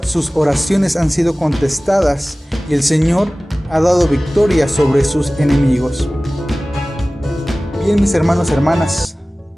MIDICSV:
0, 0, Header, 1, 7, 480
1, 0, Start_track
1, 0, Key_signature, 4, "minor"
1, 0, Tempo, 497100
1, 25, Time_signature, 4, 2, 24, 8
1, 8739, End_track
2, 0, Start_track
2, 0, Title_t, "String section"
2, 0, Program_c, 0, 48
2, 4349, Note_on_c, 0, 73, 82
2, 4349, Note_on_c, 0, 80, 91
2, 4353, Note_on_c, 0, 64, 82
2, 4458, Note_off_c, 0, 73, 0
2, 4458, Note_off_c, 0, 80, 0
2, 4460, Note_off_c, 0, 64, 0
2, 4601, Note_on_c, 0, 68, 105
2, 4601, Note_on_c, 0, 76, 100
2, 4601, Note_on_c, 0, 83, 103
2, 4800, Note_off_c, 0, 68, 0
2, 4800, Note_off_c, 0, 76, 0
2, 4800, Note_off_c, 0, 83, 0
2, 6276, Note_on_c, 0, 64, 90
2, 6279, Note_on_c, 0, 80, 95
2, 6283, Note_on_c, 0, 73, 92
2, 6381, Note_off_c, 0, 64, 0
2, 6382, Note_off_c, 0, 80, 0
2, 6384, Note_off_c, 0, 73, 0
2, 6508, Note_on_c, 0, 80, 115
2, 6510, Note_on_c, 0, 73, 106
2, 6512, Note_on_c, 0, 64, 109
2, 6712, Note_off_c, 0, 80, 0
2, 6713, Note_off_c, 0, 73, 0
2, 6714, Note_off_c, 0, 64, 0
2, 8178, Note_on_c, 0, 76, 86
2, 8184, Note_on_c, 0, 66, 89
2, 8184, Note_on_c, 0, 81, 94
2, 8289, Note_off_c, 0, 76, 0
2, 8293, Note_off_c, 0, 66, 0
2, 8293, Note_off_c, 0, 81, 0
2, 8426, Note_on_c, 0, 76, 101
2, 8426, Note_on_c, 0, 81, 122
2, 8430, Note_on_c, 0, 66, 104
2, 8630, Note_off_c, 0, 76, 0
2, 8630, Note_off_c, 0, 81, 0
2, 8632, Note_off_c, 0, 66, 0
2, 8739, End_track
3, 0, Start_track
3, 0, Title_t, "Alto flute"
3, 0, Program_c, 1, 73
3, 3877, Note_on_c, 1, 68, 97
3, 4039, Note_off_c, 1, 68, 0
3, 4058, Note_on_c, 1, 69, 57
3, 4109, Note_on_c, 1, 68, 82
3, 4123, Note_off_c, 1, 69, 0
3, 4581, Note_on_c, 1, 69, 93
3, 4595, Note_off_c, 1, 68, 0
3, 4818, Note_on_c, 1, 71, 101
3, 4832, Note_off_c, 1, 69, 0
3, 5069, Note_on_c, 1, 73, 113
3, 5084, Note_off_c, 1, 71, 0
3, 5307, Note_on_c, 1, 71, 100
3, 5321, Note_off_c, 1, 73, 0
3, 5548, Note_off_c, 1, 71, 0
3, 5554, Note_on_c, 1, 71, 91
3, 5802, Note_on_c, 1, 68, 92
3, 5817, Note_off_c, 1, 71, 0
3, 6514, Note_off_c, 1, 68, 0
3, 7481, Note_on_c, 1, 69, 93
3, 7697, Note_off_c, 1, 69, 0
3, 7724, Note_on_c, 1, 69, 118
3, 8204, Note_on_c, 1, 73, 119
3, 8218, Note_off_c, 1, 69, 0
3, 8685, Note_on_c, 1, 71, 111
3, 8699, Note_off_c, 1, 73, 0
3, 8739, Note_off_c, 1, 71, 0
3, 8739, End_track
4, 0, Start_track
4, 0, Title_t, "Grand piano"
4, 0, Program_c, 2, 0
4, 3872, Note_on_c, 2, 49, 68
4, 3873, Note_on_c, 2, 61, 64
4, 3879, Note_on_c, 2, 64, 64
4, 3884, Note_on_c, 2, 71, 78
4, 4025, Control_c, 2, 64, 127
4, 4106, Note_off_c, 2, 49, 0
4, 4107, Note_off_c, 2, 61, 0
4, 4109, Note_off_c, 2, 64, 0
4, 4112, Note_off_c, 2, 71, 0
4, 4233, Note_on_c, 2, 49, 72
4, 4234, Note_on_c, 2, 61, 65
4, 4245, Note_on_c, 2, 64, 65
4, 4248, Note_on_c, 2, 71, 77
4, 4854, Note_off_c, 2, 49, 0
4, 4854, Note_off_c, 2, 61, 0
4, 4860, Note_off_c, 2, 64, 0
4, 4861, Note_off_c, 2, 71, 0
4, 5193, Note_on_c, 2, 49, 72
4, 5196, Note_on_c, 2, 61, 66
4, 5196, Note_on_c, 2, 63, 59
4, 5205, Note_on_c, 2, 71, 80
4, 5251, Note_off_c, 2, 63, 0
4, 5257, Note_on_c, 2, 64, 76
4, 5579, Note_off_c, 2, 49, 0
4, 5581, Note_off_c, 2, 61, 0
4, 5585, Note_off_c, 2, 71, 0
4, 5611, Note_off_c, 2, 64, 0
4, 5778, Note_on_c, 2, 49, 73
4, 5785, Note_on_c, 2, 61, 68
4, 5788, Note_on_c, 2, 64, 77
4, 5792, Note_on_c, 2, 68, 87
4, 6018, Note_off_c, 2, 49, 0
4, 6021, Note_off_c, 2, 61, 0
4, 6023, Note_off_c, 2, 64, 0
4, 6025, Note_off_c, 2, 68, 0
4, 6150, Note_on_c, 2, 49, 69
4, 6155, Note_on_c, 2, 61, 68
4, 6159, Note_on_c, 2, 64, 68
4, 6166, Note_on_c, 2, 71, 78
4, 6695, Note_off_c, 2, 49, 0
4, 6697, Note_off_c, 2, 61, 0
4, 6699, Note_off_c, 2, 64, 0
4, 6702, Note_off_c, 2, 71, 0
4, 6974, Note_on_c, 2, 49, 89
4, 6979, Note_on_c, 2, 61, 77
4, 6984, Note_on_c, 2, 63, 57
4, 6990, Note_on_c, 2, 71, 94
4, 7042, Note_on_c, 2, 64, 89
4, 7046, Note_off_c, 2, 63, 0
4, 7449, Note_off_c, 2, 49, 0
4, 7451, Note_off_c, 2, 61, 0
4, 7452, Note_off_c, 2, 64, 0
4, 7456, Note_on_c, 2, 54, 80
4, 7457, Note_off_c, 2, 71, 0
4, 7465, Note_on_c, 2, 61, 78
4, 7467, Note_on_c, 2, 64, 78
4, 7474, Note_on_c, 2, 69, 90
4, 7477, Control_c, 2, 64, 0
4, 7668, Control_c, 2, 64, 127
4, 7941, Note_off_c, 2, 54, 0
4, 7945, Note_off_c, 2, 61, 0
4, 7946, Note_off_c, 2, 64, 0
4, 7950, Note_off_c, 2, 69, 0
4, 8063, Note_on_c, 2, 54, 74
4, 8071, Note_on_c, 2, 61, 72
4, 8074, Note_on_c, 2, 64, 64
4, 8076, Note_on_c, 2, 68, 70
4, 8129, Note_off_c, 2, 68, 0
4, 8137, Note_on_c, 2, 69, 84
4, 8687, Note_off_c, 2, 54, 0
4, 8691, Note_off_c, 2, 61, 0
4, 8692, Note_off_c, 2, 64, 0
4, 8724, Note_off_c, 2, 69, 0
4, 8739, End_track
5, 0, Start_track
5, 0, Title_t, "French horn section"
5, 0, Program_c, 3, 60
5, 3866, Note_on_c, 3, 64, 83
5, 3867, Note_on_c, 3, 49, 68
5, 3867, Note_on_c, 3, 59, 69
5, 3868, Note_on_c, 3, 52, 67
5, 3869, Note_on_c, 3, 56, 60
5, 7428, Note_off_c, 3, 59, 0
5, 7429, Note_off_c, 3, 49, 0
5, 7430, Note_off_c, 3, 56, 0
5, 7472, Note_on_c, 3, 54, 68
5, 7473, Note_on_c, 3, 57, 70
5, 7477, Note_on_c, 3, 49, 82
5, 8739, Note_off_c, 3, 49, 0
5, 8739, Note_off_c, 3, 52, 0
5, 8739, Note_off_c, 3, 54, 0
5, 8739, Note_off_c, 3, 57, 0
5, 8739, Note_off_c, 3, 64, 0
5, 8739, End_track
6, 0, Start_track
6, 0, Title_t, "Fingered electric bass"
6, 0, Program_c, 4, 33
6, 3877, Note_on_c, 4, 37, 119
6, 3959, Note_off_c, 4, 37, 0
6, 4006, Note_on_c, 4, 37, 104
6, 4078, Note_off_c, 4, 37, 0
6, 4117, Note_on_c, 4, 49, 107
6, 4274, Note_off_c, 4, 49, 0
6, 4360, Note_on_c, 4, 37, 107
6, 4515, Note_off_c, 4, 37, 0
6, 4604, Note_on_c, 4, 49, 100
6, 4758, Note_off_c, 4, 49, 0
6, 4836, Note_on_c, 4, 37, 106
6, 4992, Note_off_c, 4, 37, 0
6, 5073, Note_on_c, 4, 49, 108
6, 5156, Note_off_c, 4, 49, 0
6, 5203, Note_on_c, 4, 49, 100
6, 5275, Note_off_c, 4, 49, 0
6, 5320, Note_on_c, 4, 35, 97
6, 5475, Note_off_c, 4, 35, 0
6, 5553, Note_on_c, 4, 36, 89
6, 5710, Note_off_c, 4, 36, 0
6, 5793, Note_on_c, 4, 37, 127
6, 5875, Note_off_c, 4, 37, 0
6, 5929, Note_on_c, 4, 37, 96
6, 5999, Note_off_c, 4, 37, 0
6, 6044, Note_on_c, 4, 49, 100
6, 6197, Note_off_c, 4, 49, 0
6, 6275, Note_on_c, 4, 37, 107
6, 6431, Note_off_c, 4, 37, 0
6, 6528, Note_on_c, 4, 49, 99
6, 6679, Note_off_c, 4, 49, 0
6, 6758, Note_on_c, 4, 37, 109
6, 6913, Note_off_c, 4, 37, 0
6, 7003, Note_on_c, 4, 49, 106
6, 7082, Note_off_c, 4, 49, 0
6, 7122, Note_on_c, 4, 49, 89
6, 7194, Note_off_c, 4, 49, 0
6, 7229, Note_on_c, 4, 29, 96
6, 7387, Note_off_c, 4, 29, 0
6, 7477, Note_on_c, 4, 30, 99
6, 7716, Note_off_c, 4, 30, 0
6, 7846, Note_on_c, 4, 30, 100
6, 7916, Note_off_c, 4, 30, 0
6, 7966, Note_on_c, 4, 42, 123
6, 8118, Note_off_c, 4, 42, 0
6, 8191, Note_on_c, 4, 30, 110
6, 8348, Note_off_c, 4, 30, 0
6, 8439, Note_on_c, 4, 42, 105
6, 8593, Note_off_c, 4, 42, 0
6, 8674, Note_on_c, 4, 30, 96
6, 8739, Note_off_c, 4, 30, 0
6, 8739, End_track
7, 0, Start_track
7, 0, Title_t, "Drums"
7, 23, Note_on_c, 9, 42, 57
7, 28, Note_on_c, 9, 36, 114
7, 119, Note_off_c, 9, 42, 0
7, 124, Note_off_c, 9, 36, 0
7, 158, Note_on_c, 9, 42, 52
7, 254, Note_off_c, 9, 42, 0
7, 267, Note_on_c, 9, 39, 69
7, 273, Note_on_c, 9, 46, 68
7, 364, Note_off_c, 9, 39, 0
7, 370, Note_off_c, 9, 46, 0
7, 399, Note_on_c, 9, 42, 58
7, 495, Note_off_c, 9, 42, 0
7, 507, Note_on_c, 9, 36, 102
7, 510, Note_on_c, 9, 39, 89
7, 516, Note_on_c, 9, 38, 91
7, 526, Note_off_c, 9, 39, 0
7, 526, Note_on_c, 9, 39, 79
7, 604, Note_off_c, 9, 36, 0
7, 613, Note_off_c, 9, 38, 0
7, 622, Note_off_c, 9, 39, 0
7, 632, Note_on_c, 9, 42, 43
7, 729, Note_off_c, 9, 42, 0
7, 736, Note_on_c, 9, 46, 59
7, 833, Note_off_c, 9, 46, 0
7, 876, Note_on_c, 9, 42, 35
7, 972, Note_off_c, 9, 42, 0
7, 989, Note_on_c, 9, 36, 96
7, 995, Note_on_c, 9, 42, 56
7, 1086, Note_off_c, 9, 36, 0
7, 1091, Note_off_c, 9, 42, 0
7, 1122, Note_on_c, 9, 42, 39
7, 1218, Note_off_c, 9, 42, 0
7, 1227, Note_on_c, 9, 46, 56
7, 1324, Note_off_c, 9, 46, 0
7, 1371, Note_on_c, 9, 42, 51
7, 1467, Note_off_c, 9, 42, 0
7, 1471, Note_on_c, 9, 39, 82
7, 1473, Note_on_c, 9, 36, 112
7, 1486, Note_on_c, 9, 38, 121
7, 1495, Note_off_c, 9, 39, 0
7, 1495, Note_on_c, 9, 39, 97
7, 1570, Note_off_c, 9, 36, 0
7, 1582, Note_off_c, 9, 38, 0
7, 1592, Note_off_c, 9, 39, 0
7, 1602, Note_on_c, 9, 42, 40
7, 1699, Note_off_c, 9, 42, 0
7, 1723, Note_on_c, 9, 46, 61
7, 1820, Note_off_c, 9, 46, 0
7, 1842, Note_on_c, 9, 42, 54
7, 1939, Note_off_c, 9, 42, 0
7, 1951, Note_on_c, 9, 42, 61
7, 1953, Note_on_c, 9, 36, 103
7, 2048, Note_off_c, 9, 42, 0
7, 2049, Note_off_c, 9, 36, 0
7, 2083, Note_on_c, 9, 42, 46
7, 2180, Note_off_c, 9, 42, 0
7, 2201, Note_on_c, 9, 39, 64
7, 2202, Note_on_c, 9, 46, 63
7, 2298, Note_off_c, 9, 39, 0
7, 2298, Note_off_c, 9, 46, 0
7, 2327, Note_on_c, 9, 42, 50
7, 2423, Note_off_c, 9, 42, 0
7, 2431, Note_on_c, 9, 36, 106
7, 2442, Note_on_c, 9, 38, 102
7, 2442, Note_on_c, 9, 39, 86
7, 2452, Note_off_c, 9, 39, 0
7, 2452, Note_on_c, 9, 39, 76
7, 2528, Note_off_c, 9, 36, 0
7, 2539, Note_off_c, 9, 38, 0
7, 2548, Note_off_c, 9, 39, 0
7, 2561, Note_on_c, 9, 42, 42
7, 2658, Note_off_c, 9, 42, 0
7, 2664, Note_on_c, 9, 46, 62
7, 2761, Note_off_c, 9, 46, 0
7, 2805, Note_on_c, 9, 42, 40
7, 2902, Note_off_c, 9, 42, 0
7, 2915, Note_on_c, 9, 36, 94
7, 2932, Note_on_c, 9, 38, 49
7, 3011, Note_off_c, 9, 36, 0
7, 3029, Note_off_c, 9, 38, 0
7, 3058, Note_on_c, 9, 38, 49
7, 3155, Note_off_c, 9, 38, 0
7, 3156, Note_on_c, 9, 48, 62
7, 3253, Note_off_c, 9, 48, 0
7, 3283, Note_on_c, 9, 48, 58
7, 3380, Note_off_c, 9, 48, 0
7, 3393, Note_on_c, 9, 39, 86
7, 3394, Note_on_c, 9, 36, 117
7, 3396, Note_on_c, 9, 47, 77
7, 3490, Note_off_c, 9, 39, 0
7, 3491, Note_off_c, 9, 36, 0
7, 3493, Note_off_c, 9, 47, 0
7, 3524, Note_on_c, 9, 45, 68
7, 3620, Note_off_c, 9, 45, 0
7, 3628, Note_on_c, 9, 43, 86
7, 3725, Note_off_c, 9, 43, 0
7, 3758, Note_on_c, 9, 43, 83
7, 3855, Note_off_c, 9, 43, 0
7, 3864, Note_on_c, 9, 49, 90
7, 3871, Note_on_c, 9, 36, 113
7, 3961, Note_off_c, 9, 49, 0
7, 3968, Note_off_c, 9, 36, 0
7, 4119, Note_on_c, 9, 46, 81
7, 4121, Note_on_c, 9, 39, 69
7, 4215, Note_off_c, 9, 46, 0
7, 4218, Note_off_c, 9, 39, 0
7, 4241, Note_on_c, 9, 42, 60
7, 4338, Note_off_c, 9, 42, 0
7, 4353, Note_on_c, 9, 36, 122
7, 4359, Note_on_c, 9, 42, 60
7, 4362, Note_on_c, 9, 39, 101
7, 4363, Note_on_c, 9, 38, 116
7, 4372, Note_off_c, 9, 39, 0
7, 4372, Note_on_c, 9, 39, 100
7, 4449, Note_off_c, 9, 36, 0
7, 4455, Note_off_c, 9, 42, 0
7, 4460, Note_off_c, 9, 38, 0
7, 4469, Note_off_c, 9, 39, 0
7, 4583, Note_on_c, 9, 46, 68
7, 4680, Note_off_c, 9, 46, 0
7, 4720, Note_on_c, 9, 42, 41
7, 4817, Note_off_c, 9, 42, 0
7, 4833, Note_on_c, 9, 36, 108
7, 4839, Note_on_c, 9, 42, 69
7, 4929, Note_off_c, 9, 36, 0
7, 4936, Note_off_c, 9, 42, 0
7, 5074, Note_on_c, 9, 46, 59
7, 5171, Note_off_c, 9, 46, 0
7, 5218, Note_on_c, 9, 42, 59
7, 5309, Note_on_c, 9, 39, 97
7, 5314, Note_on_c, 9, 36, 123
7, 5315, Note_off_c, 9, 42, 0
7, 5323, Note_on_c, 9, 42, 67
7, 5324, Note_on_c, 9, 38, 127
7, 5334, Note_off_c, 9, 39, 0
7, 5334, Note_on_c, 9, 39, 114
7, 5411, Note_off_c, 9, 36, 0
7, 5420, Note_off_c, 9, 42, 0
7, 5421, Note_off_c, 9, 38, 0
7, 5430, Note_off_c, 9, 39, 0
7, 5555, Note_on_c, 9, 46, 65
7, 5652, Note_off_c, 9, 46, 0
7, 5676, Note_on_c, 9, 42, 54
7, 5773, Note_off_c, 9, 42, 0
7, 5788, Note_on_c, 9, 42, 70
7, 5790, Note_on_c, 9, 36, 109
7, 5885, Note_off_c, 9, 42, 0
7, 5886, Note_off_c, 9, 36, 0
7, 6034, Note_on_c, 9, 46, 71
7, 6037, Note_on_c, 9, 39, 83
7, 6130, Note_off_c, 9, 46, 0
7, 6134, Note_off_c, 9, 39, 0
7, 6159, Note_on_c, 9, 42, 56
7, 6256, Note_off_c, 9, 42, 0
7, 6271, Note_on_c, 9, 36, 111
7, 6272, Note_on_c, 9, 39, 91
7, 6279, Note_on_c, 9, 42, 62
7, 6283, Note_on_c, 9, 38, 121
7, 6292, Note_off_c, 9, 39, 0
7, 6292, Note_on_c, 9, 39, 100
7, 6368, Note_off_c, 9, 36, 0
7, 6375, Note_off_c, 9, 42, 0
7, 6380, Note_off_c, 9, 38, 0
7, 6389, Note_off_c, 9, 39, 0
7, 6504, Note_on_c, 9, 46, 66
7, 6600, Note_off_c, 9, 46, 0
7, 6637, Note_on_c, 9, 42, 41
7, 6734, Note_off_c, 9, 42, 0
7, 6750, Note_on_c, 9, 36, 109
7, 6756, Note_on_c, 9, 42, 67
7, 6847, Note_off_c, 9, 36, 0
7, 6852, Note_off_c, 9, 42, 0
7, 6980, Note_on_c, 9, 46, 65
7, 7077, Note_off_c, 9, 46, 0
7, 7127, Note_on_c, 9, 42, 61
7, 7223, Note_off_c, 9, 42, 0
7, 7224, Note_on_c, 9, 39, 101
7, 7226, Note_on_c, 9, 36, 124
7, 7231, Note_on_c, 9, 42, 72
7, 7233, Note_on_c, 9, 38, 127
7, 7242, Note_off_c, 9, 39, 0
7, 7242, Note_on_c, 9, 39, 112
7, 7323, Note_off_c, 9, 36, 0
7, 7328, Note_off_c, 9, 42, 0
7, 7329, Note_off_c, 9, 38, 0
7, 7339, Note_off_c, 9, 39, 0
7, 7468, Note_on_c, 9, 46, 72
7, 7565, Note_off_c, 9, 46, 0
7, 7590, Note_on_c, 9, 42, 60
7, 7687, Note_off_c, 9, 42, 0
7, 7699, Note_on_c, 9, 42, 70
7, 7707, Note_on_c, 9, 36, 115
7, 7795, Note_off_c, 9, 42, 0
7, 7804, Note_off_c, 9, 36, 0
7, 7949, Note_on_c, 9, 46, 79
7, 7955, Note_on_c, 9, 39, 72
7, 8046, Note_off_c, 9, 46, 0
7, 8052, Note_off_c, 9, 39, 0
7, 8077, Note_on_c, 9, 42, 56
7, 8174, Note_off_c, 9, 42, 0
7, 8187, Note_on_c, 9, 36, 126
7, 8189, Note_on_c, 9, 39, 99
7, 8189, Note_on_c, 9, 42, 65
7, 8193, Note_on_c, 9, 38, 116
7, 8203, Note_off_c, 9, 39, 0
7, 8203, Note_on_c, 9, 39, 88
7, 8283, Note_off_c, 9, 36, 0
7, 8285, Note_off_c, 9, 42, 0
7, 8290, Note_off_c, 9, 38, 0
7, 8299, Note_off_c, 9, 39, 0
7, 8421, Note_on_c, 9, 46, 67
7, 8517, Note_off_c, 9, 46, 0
7, 8560, Note_on_c, 9, 42, 43
7, 8656, Note_off_c, 9, 42, 0
7, 8670, Note_on_c, 9, 36, 104
7, 8679, Note_on_c, 9, 42, 71
7, 8739, Note_off_c, 9, 36, 0
7, 8739, Note_off_c, 9, 42, 0
7, 8739, End_track
0, 0, End_of_file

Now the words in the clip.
sus oraciones han sido contestadas y el Señor ha dado victoria sobre sus enemigos. Bien, mis hermanos, hermanas,